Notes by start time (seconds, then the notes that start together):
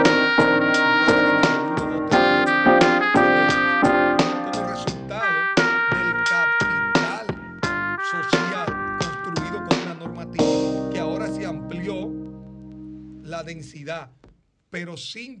Already playing: D#3 C4 D4 A#4
0.04 A#4, finger snap, snare, closed hi-hat
0.38 A#1 D#3 C4 D4 A#4, kick, shaker
0.60 A#4
0.74 closed hi-hat
0.95 muted fingered electric bass stroke
1.08 G1 D#3 C4 D4 A#4, kick, closed hi-hat, shaker
1.43 finger snap, snare, closed hi-hat
1.77 F1, kick, shaker
2.11 G1 F3 C4 D4 F4 G4, kick, closed hi-hat
2.46 G4, shaker
2.66 F3 C4 D4 G4
2.81 F4, finger snap, snare, closed hi-hat
3.01 G#4
3.14 G1 F3 C4 D4 G4, kick, shaker
3.49 kick, closed hi-hat
3.71 muted fingered electric bass stroke
3.82 F1 F3 C4 D4 F4 G4, kick, shaker
4.19 finger snap, snare, closed hi-hat
4.53 A#1, closed hi-hat, shaker
4.87 C2, kick, closed hi-hat
5.21 G4
5.57 A#4, snare, closed hi-hat
5.92 A#1, kick
6.14 A#4
6.26 closed hi-hat
6.47 muted fingered electric bass stroke
6.60 G1, kick, closed hi-hat
6.95 snare, closed hi-hat
7.29 F1, kick
7.63 G1 F4, kick, closed hi-hat
7.98 G4
8.32 F4, snare, closed hi-hat
8.55 G#4
8.67 G1 G4, kick
9.01 kick, closed hi-hat
9.23 muted fingered electric bass stroke
9.36 F1 F4, kick, closed hi-hat
9.71 snare, closed hi-hat
10.05 A#1
10.38 C2 D#3 C4 D#4 A#4 D5, kick, open hi-hat